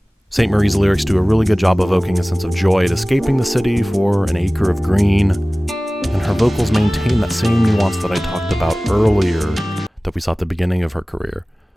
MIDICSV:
0, 0, Header, 1, 6, 480
1, 0, Start_track
1, 0, Key_signature, -1, "minor"
1, 0, Tempo, 705882
1, 266, Time_signature, 4, 2, 24, 8
1, 6710, End_track
2, 0, Start_track
2, 0, Title_t, "Synth texture"
2, 0, Program_c, 0, 99
2, 262, Note_on_c, 0, 67, 80
2, 4114, Note_off_c, 0, 67, 0
2, 6710, End_track
3, 0, Start_track
3, 0, Title_t, "Clean electric guitar"
3, 0, Program_c, 1, 27
3, 3869, Note_on_c, 1, 62, 76
3, 4560, Note_off_c, 1, 62, 0
3, 4587, Note_on_c, 1, 69, 90
3, 5063, Note_off_c, 1, 69, 0
3, 5066, Note_on_c, 1, 67, 91
3, 5519, Note_off_c, 1, 67, 0
3, 5542, Note_on_c, 1, 64, 81
3, 5791, Note_off_c, 1, 64, 0
3, 5792, Note_on_c, 1, 65, 89
3, 6509, Note_on_c, 1, 67, 90
3, 6530, Note_off_c, 1, 65, 0
3, 6710, Note_off_c, 1, 67, 0
3, 6710, End_track
4, 0, Start_track
4, 0, Title_t, "Reed electric piano"
4, 0, Program_c, 2, 4
4, 254, Note_on_c, 2, 60, 62
4, 266, Note_on_c, 2, 64, 61
4, 278, Note_on_c, 2, 65, 61
4, 292, Note_on_c, 2, 67, 73
4, 410, Control_c, 2, 64, 127
4, 1176, Note_off_c, 2, 60, 0
4, 1182, Note_off_c, 2, 64, 0
4, 1188, Note_off_c, 2, 65, 0
4, 1195, Note_off_c, 2, 67, 0
4, 1214, Note_on_c, 2, 60, 68
4, 1229, Note_on_c, 2, 64, 59
4, 1233, Control_c, 2, 64, 0
4, 1243, Note_on_c, 2, 67, 56
4, 1256, Note_on_c, 2, 69, 73
4, 1334, Control_c, 2, 64, 127
4, 2136, Note_off_c, 2, 60, 0
4, 2144, Note_off_c, 2, 64, 0
4, 2151, Note_off_c, 2, 67, 0
4, 2157, Note_off_c, 2, 69, 0
4, 2174, Note_on_c, 2, 58, 70
4, 2188, Note_on_c, 2, 62, 62
4, 2195, Control_c, 2, 64, 0
4, 2200, Note_on_c, 2, 65, 68
4, 2214, Note_on_c, 2, 69, 77
4, 2312, Control_c, 2, 64, 127
4, 3096, Note_off_c, 2, 58, 0
4, 3103, Note_off_c, 2, 62, 0
4, 3110, Note_off_c, 2, 65, 0
4, 3116, Note_off_c, 2, 69, 0
4, 3134, Note_on_c, 2, 58, 67
4, 3147, Note_on_c, 2, 62, 63
4, 3156, Control_c, 2, 64, 0
4, 3160, Note_on_c, 2, 65, 60
4, 3173, Note_on_c, 2, 67, 73
4, 3260, Control_c, 2, 64, 127
4, 4056, Note_off_c, 2, 58, 0
4, 4063, Note_off_c, 2, 62, 0
4, 4069, Note_off_c, 2, 65, 0
4, 4076, Note_off_c, 2, 67, 0
4, 4092, Note_on_c, 2, 60, 70
4, 4106, Note_on_c, 2, 64, 63
4, 4113, Control_c, 2, 64, 0
4, 4118, Note_on_c, 2, 65, 62
4, 4131, Note_on_c, 2, 67, 80
4, 4231, Control_c, 2, 64, 127
4, 5015, Note_off_c, 2, 60, 0
4, 5022, Note_off_c, 2, 64, 0
4, 5028, Note_off_c, 2, 65, 0
4, 5035, Note_off_c, 2, 67, 0
4, 5050, Note_on_c, 2, 60, 73
4, 5062, Note_on_c, 2, 64, 65
4, 5074, Note_on_c, 2, 67, 64
4, 5075, Control_c, 2, 64, 0
4, 5089, Note_on_c, 2, 69, 75
4, 5179, Control_c, 2, 64, 127
4, 5974, Note_off_c, 2, 60, 0
4, 5980, Note_off_c, 2, 64, 0
4, 5986, Note_off_c, 2, 67, 0
4, 5994, Note_off_c, 2, 69, 0
4, 6011, Note_on_c, 2, 58, 71
4, 6023, Note_on_c, 2, 62, 68
4, 6033, Control_c, 2, 64, 0
4, 6038, Note_on_c, 2, 65, 66
4, 6051, Note_on_c, 2, 69, 82
4, 6142, Control_c, 2, 64, 127
4, 6710, Note_off_c, 2, 58, 0
4, 6710, Note_off_c, 2, 62, 0
4, 6710, Note_off_c, 2, 65, 0
4, 6710, Note_off_c, 2, 69, 0
4, 6710, End_track
5, 0, Start_track
5, 0, Title_t, "Fingered electric bass"
5, 0, Program_c, 3, 33
5, 263, Note_on_c, 3, 38, 80
5, 611, Note_off_c, 3, 38, 0
5, 637, Note_on_c, 3, 38, 74
5, 965, Note_off_c, 3, 38, 0
5, 987, Note_on_c, 3, 41, 77
5, 1948, Note_off_c, 3, 41, 0
5, 1948, Note_on_c, 3, 45, 72
5, 2062, Note_off_c, 3, 45, 0
5, 2559, Note_on_c, 3, 43, 77
5, 2886, Note_off_c, 3, 43, 0
5, 2906, Note_on_c, 3, 39, 81
5, 3845, Note_off_c, 3, 39, 0
5, 4108, Note_on_c, 3, 38, 90
5, 4453, Note_off_c, 3, 38, 0
5, 4482, Note_on_c, 3, 38, 79
5, 4807, Note_off_c, 3, 38, 0
5, 4829, Note_on_c, 3, 41, 82
5, 5786, Note_off_c, 3, 41, 0
5, 5786, Note_on_c, 3, 45, 73
5, 5901, Note_off_c, 3, 45, 0
5, 6396, Note_on_c, 3, 43, 79
5, 6710, Note_off_c, 3, 43, 0
5, 6710, End_track
6, 0, Start_track
6, 0, Title_t, "Drums"
6, 265, Note_on_c, 9, 82, 41
6, 333, Note_off_c, 9, 82, 0
6, 403, Note_on_c, 9, 82, 23
6, 471, Note_off_c, 9, 82, 0
6, 504, Note_on_c, 9, 82, 80
6, 572, Note_off_c, 9, 82, 0
6, 642, Note_on_c, 9, 82, 31
6, 710, Note_off_c, 9, 82, 0
6, 745, Note_on_c, 9, 82, 37
6, 813, Note_off_c, 9, 82, 0
6, 880, Note_on_c, 9, 82, 22
6, 948, Note_off_c, 9, 82, 0
6, 992, Note_on_c, 9, 82, 77
6, 1060, Note_off_c, 9, 82, 0
6, 1120, Note_on_c, 9, 82, 35
6, 1188, Note_off_c, 9, 82, 0
6, 1227, Note_on_c, 9, 82, 41
6, 1295, Note_off_c, 9, 82, 0
6, 1364, Note_on_c, 9, 82, 21
6, 1432, Note_off_c, 9, 82, 0
6, 1468, Note_on_c, 9, 82, 84
6, 1536, Note_off_c, 9, 82, 0
6, 1597, Note_on_c, 9, 82, 33
6, 1665, Note_off_c, 9, 82, 0
6, 1712, Note_on_c, 9, 82, 40
6, 1780, Note_off_c, 9, 82, 0
6, 1842, Note_on_c, 9, 82, 24
6, 1910, Note_off_c, 9, 82, 0
6, 1952, Note_on_c, 9, 82, 80
6, 2020, Note_off_c, 9, 82, 0
6, 2081, Note_on_c, 9, 82, 35
6, 2149, Note_off_c, 9, 82, 0
6, 2196, Note_on_c, 9, 82, 46
6, 2264, Note_off_c, 9, 82, 0
6, 2322, Note_on_c, 9, 82, 22
6, 2390, Note_off_c, 9, 82, 0
6, 2431, Note_on_c, 9, 82, 76
6, 2499, Note_off_c, 9, 82, 0
6, 2562, Note_on_c, 9, 82, 42
6, 2630, Note_off_c, 9, 82, 0
6, 2677, Note_on_c, 9, 82, 46
6, 2745, Note_off_c, 9, 82, 0
6, 2807, Note_on_c, 9, 82, 24
6, 2875, Note_off_c, 9, 82, 0
6, 2909, Note_on_c, 9, 82, 83
6, 2977, Note_off_c, 9, 82, 0
6, 3043, Note_on_c, 9, 82, 35
6, 3111, Note_off_c, 9, 82, 0
6, 3158, Note_on_c, 9, 82, 51
6, 3226, Note_off_c, 9, 82, 0
6, 3283, Note_on_c, 9, 82, 24
6, 3351, Note_off_c, 9, 82, 0
6, 3390, Note_on_c, 9, 82, 82
6, 3458, Note_off_c, 9, 82, 0
6, 3526, Note_on_c, 9, 82, 38
6, 3594, Note_off_c, 9, 82, 0
6, 3628, Note_on_c, 9, 82, 49
6, 3696, Note_off_c, 9, 82, 0
6, 3759, Note_on_c, 9, 82, 24
6, 3827, Note_off_c, 9, 82, 0
6, 3866, Note_on_c, 9, 82, 90
6, 3934, Note_off_c, 9, 82, 0
6, 3994, Note_on_c, 9, 82, 33
6, 4062, Note_off_c, 9, 82, 0
6, 4106, Note_on_c, 9, 51, 81
6, 4107, Note_on_c, 9, 36, 96
6, 4109, Note_on_c, 9, 82, 56
6, 4174, Note_off_c, 9, 51, 0
6, 4175, Note_off_c, 9, 36, 0
6, 4177, Note_off_c, 9, 82, 0
6, 4235, Note_on_c, 9, 82, 31
6, 4250, Note_on_c, 9, 38, 44
6, 4303, Note_off_c, 9, 82, 0
6, 4318, Note_off_c, 9, 38, 0
6, 4346, Note_on_c, 9, 51, 72
6, 4414, Note_off_c, 9, 51, 0
6, 4477, Note_on_c, 9, 82, 66
6, 4489, Note_on_c, 9, 38, 43
6, 4545, Note_off_c, 9, 82, 0
6, 4557, Note_off_c, 9, 38, 0
6, 4586, Note_on_c, 9, 51, 78
6, 4590, Note_on_c, 9, 82, 55
6, 4598, Note_on_c, 9, 38, 101
6, 4654, Note_off_c, 9, 51, 0
6, 4658, Note_off_c, 9, 82, 0
6, 4666, Note_off_c, 9, 38, 0
6, 4722, Note_on_c, 9, 82, 30
6, 4731, Note_on_c, 9, 38, 50
6, 4790, Note_off_c, 9, 82, 0
6, 4799, Note_off_c, 9, 38, 0
6, 4824, Note_on_c, 9, 51, 61
6, 4826, Note_on_c, 9, 36, 90
6, 4892, Note_off_c, 9, 51, 0
6, 4894, Note_off_c, 9, 36, 0
6, 4963, Note_on_c, 9, 82, 73
6, 4968, Note_on_c, 9, 38, 54
6, 5031, Note_off_c, 9, 82, 0
6, 5036, Note_off_c, 9, 38, 0
6, 5063, Note_on_c, 9, 51, 79
6, 5068, Note_on_c, 9, 82, 66
6, 5131, Note_off_c, 9, 51, 0
6, 5136, Note_off_c, 9, 82, 0
6, 5198, Note_on_c, 9, 82, 37
6, 5208, Note_on_c, 9, 38, 38
6, 5266, Note_off_c, 9, 82, 0
6, 5276, Note_off_c, 9, 38, 0
6, 5305, Note_on_c, 9, 51, 65
6, 5373, Note_off_c, 9, 51, 0
6, 5442, Note_on_c, 9, 82, 75
6, 5510, Note_off_c, 9, 82, 0
6, 5546, Note_on_c, 9, 51, 80
6, 5555, Note_on_c, 9, 82, 57
6, 5557, Note_on_c, 9, 38, 109
6, 5614, Note_off_c, 9, 51, 0
6, 5623, Note_off_c, 9, 82, 0
6, 5625, Note_off_c, 9, 38, 0
6, 5681, Note_on_c, 9, 82, 39
6, 5749, Note_off_c, 9, 82, 0
6, 5785, Note_on_c, 9, 51, 60
6, 5786, Note_on_c, 9, 36, 85
6, 5853, Note_off_c, 9, 51, 0
6, 5854, Note_off_c, 9, 36, 0
6, 5918, Note_on_c, 9, 51, 40
6, 5921, Note_on_c, 9, 82, 74
6, 5986, Note_off_c, 9, 51, 0
6, 5989, Note_off_c, 9, 82, 0
6, 6026, Note_on_c, 9, 36, 104
6, 6026, Note_on_c, 9, 51, 79
6, 6037, Note_on_c, 9, 82, 59
6, 6094, Note_off_c, 9, 36, 0
6, 6094, Note_off_c, 9, 51, 0
6, 6105, Note_off_c, 9, 82, 0
6, 6157, Note_on_c, 9, 36, 90
6, 6164, Note_on_c, 9, 82, 34
6, 6225, Note_off_c, 9, 36, 0
6, 6232, Note_off_c, 9, 82, 0
6, 6267, Note_on_c, 9, 51, 69
6, 6335, Note_off_c, 9, 51, 0
6, 6399, Note_on_c, 9, 82, 80
6, 6467, Note_off_c, 9, 82, 0
6, 6504, Note_on_c, 9, 51, 78
6, 6506, Note_on_c, 9, 82, 62
6, 6515, Note_on_c, 9, 38, 104
6, 6572, Note_off_c, 9, 51, 0
6, 6574, Note_off_c, 9, 82, 0
6, 6583, Note_off_c, 9, 38, 0
6, 6640, Note_on_c, 9, 82, 36
6, 6650, Note_on_c, 9, 38, 37
6, 6708, Note_off_c, 9, 82, 0
6, 6710, Note_off_c, 9, 38, 0
6, 6710, End_track
0, 0, End_of_file